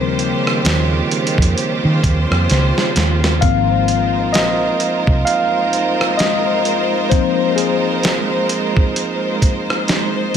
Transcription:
Already playing: D#2 C#3 D#3 F3 G3 A#3 C4 F4 G4 A#4 C5
0.19 closed hi-hat
0.47 cross-stick
0.65 D#2, snare, closed hi-hat
1.11 C5, closed hi-hat
1.27 closed hi-hat
1.38 F2, kick
1.42 closed hi-hat
1.58 closed hi-hat
1.85 D#3
2.04 D#2, kick, closed hi-hat
2.31 F2, cross-stick
2.50 C#2, snare, closed hi-hat
2.78 snare
2.96 D#2, snare, closed hi-hat
3.24 snare
3.41 G#1 F3 G#3 A#3 C4 D#4 A#4 C5 F5, kick, closed hi-hat
3.88 closed hi-hat
4.33 A#1 D#5, snare, closed hi-hat
4.80 closed hi-hat
5.07 C2, kick
5.25 F5, closed hi-hat
5.73 closed hi-hat
6.01 cross-stick
6.17 D#5, snare, closed hi-hat
6.65 closed hi-hat
7.10 F3 A#3 C4 C5, kick, closed hi-hat
7.56 G#4, closed hi-hat
8.03 snare, closed hi-hat
8.49 closed hi-hat
8.77 kick
8.96 closed hi-hat
9.42 kick, closed hi-hat
9.70 cross-stick
9.88 snare, closed hi-hat

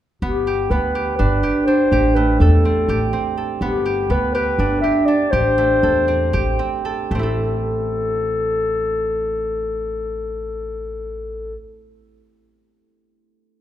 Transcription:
0.22 G1 B3 G4
0.47 G4
0.70 D2 B3 B4
0.95 G4
1.18 G1 D4 B4
1.43 G4
1.66 D4 C5
1.92 A1 G4
2.15 A3 B4
2.40 E2 A4
2.65 C4
2.88 A1 G4
3.13 C4
3.37 A4
3.61 G1 B3 G4
3.85 G4
4.10 D2 B3 B4
4.35 G4 B4
4.58 G1 D4
4.81 G4 E5
5.05 D4 D5
5.31 A1 G4 C5
5.58 A3
5.83 E2 A4
6.08 C4
6.33 A1 G4
6.59 C4
6.85 A4
7.11 A1 A3 C4 A4
7.19 E4 A4

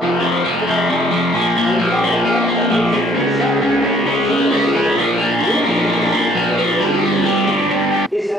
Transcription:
0.00 F2 C3 F3
0.20 F2 C3 F3
0.44 F2 C3 F3
0.67 F2 C3 F3
0.89 F2 C3 F3
1.11 F2 C3 F3
1.34 A#2 F3 A#3
1.57 A#2 F3 A#3
1.78 A#2 F3 A#3
2.03 A#2 F3 A#3
2.25 A#2 F3 A#3
2.47 A#2 F3 A#3
2.70 A#2 F3 A#3
2.93 A#2 F3 A#3
3.15 C#3 G#3 C#4
3.39 C#3 G#3 C#4
3.62 C#3 G#3 C#4
3.83 C#3 G#3 C#4
4.05 C#3 G#3 C#4
4.29 C#3 G#3 C#4
4.52 C#3 G#3 C#4
4.75 C#3 G#3 C#4
4.96 A#2 F3 A#3 D4 F4 A#4
5.18 A#3 D4 F4 A#4
5.42 A#3 D4 F4 A#4
5.66 A#2 F3 A#3 D4 F4 A#4
5.88 A#3 D4 F4 A#4
6.12 A#3 D4 F4 A#4
6.34 A#2 F3 A#3 D4 F4 A#4
6.58 A#3 D4 F4 A#4
6.78 G2 D3 G3 B3 D4 G4
7.01 G3 B3 D4 G4
7.24 G3 B3 D4 G4
7.47 G2 D3 G3 B3 D4 G4
7.69 G3 B3 D4 G4
7.92 G3 B3 D4 G4

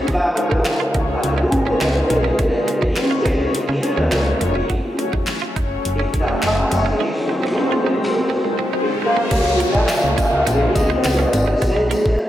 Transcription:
0.08 C#2 C#3 G#3 C#4 D#4 F4, kick, closed hi-hat
0.37 G#3 D#4 F4 C#5, muted clean electric guitar stroke, closed hi-hat
0.51 A#1 D#4, kick
0.65 muted clean electric guitar stroke, snare, clap, closed hi-hat
0.80 F4
0.94 C#2 G#3 D#4 F4 C#5, kick, closed hi-hat
1.23 C#2, closed hi-hat
1.38 C#4
1.52 G#1 G#3 D#4 F4 A#4, muted clean electric guitar stroke, kick, closed hi-hat
1.67 G#3 C#4 D#4 F4 C#5
1.81 C#2 D#4, snare, clap, closed hi-hat
2.10 B1 G#3 D#4 F4 G#4, muted clean electric guitar stroke, closed hi-hat
2.24 C#4
2.39 C#2 C#4, kick, closed hi-hat
2.68 muted clean electric guitar stroke, closed hi-hat
2.82 D#2 D#4, kick
2.96 G#3 D#4 F4 C#5, muted clean electric guitar stroke, snare, clap, closed hi-hat
3.11 F4
3.25 C#2 D#4, kick, closed hi-hat
3.54 C#3, closed hi-hat
3.69 C#3 C#4
3.83 G#3 D#4 F4 C#5, muted clean electric guitar stroke, closed hi-hat
3.97 D#2 C#4
4.12 C#2 G#3 D#4 F4 C#5, snare, clap, closed hi-hat
4.41 F1 G#3 D#4 F4 C#5, muted clean electric guitar stroke, closed hi-hat
4.55 C#4
4.70 F#1 F#3 A3 C#4 F#4, kick, closed hi-hat
4.99 A3 C#4 F#4 C#5, muted clean electric guitar stroke, closed hi-hat
5.13 F1 D#4, kick
5.27 muted clean electric guitar stroke, snare, clap, closed hi-hat
5.42 F4
5.56 F#1 A3 C#4 D#4 F#4 C#5, kick, closed hi-hat
5.85 F#1, closed hi-hat
5.99 C#4
6.14 F1 A3 C#4 F#4 C#5, muted clean electric guitar stroke, kick, closed hi-hat
6.28 A3 C#4 F#4 A4
6.43 F#1 D#4, snare, clap, closed hi-hat
6.71 F#1 A3 C#4 F#4 C#5, muted clean electric guitar stroke, closed hi-hat
6.86 C#4
7.00 G#3 C4, riser
7.29 muted clean electric guitar stroke
7.43 C4
7.58 G#3 D#4 F#4 C5, muted clean electric guitar stroke
7.72 F4
7.87 D#4
8.30 C4
8.44 G#3 D#4 F#4 C5, muted clean electric guitar stroke
8.59 C4
8.73 G#3 D#4 F#4 C5
9.02 G#3 D#4 F#4 C5, muted clean electric guitar stroke
9.17 C4
9.31 C#2 C#3 G#3 A#3 C#4 F4 G#4 C#5, kick, closed hi-hat, crash, tambourine, downlifter
9.46 muted clean electric guitar stroke
9.60 A#3, closed hi-hat, tambourine
9.75 A#1, kick
9.89 snare, clap, closed hi-hat, tambourine
10.03 C#2 A#3 C#4 F4 G#4 C#5
10.18 C#4 F5, kick, closed hi-hat, tambourine
10.32 C#2
10.47 A#1 D#4, closed hi-hat, tambourine
10.61 A#3 C#4 F4 G#4 C#5, muted clean electric guitar stroke
10.75 C#2 A#3 C#4 F4 G#4 C#5 D#5, kick, closed hi-hat, tambourine
10.90 D#4
11.04 C#2, snare, clap, closed hi-hat, tambourine
11.19 C#4
11.33 G#1 D#5, muted clean electric guitar stroke, closed hi-hat, tambourine
11.47 D#4
11.62 B1 F#3 B3 D#4 F#4 B4, kick, closed hi-hat, tambourine
11.76 muted clean electric guitar stroke
11.91 A#3, closed hi-hat, tambourine
12.06 A#1, kick

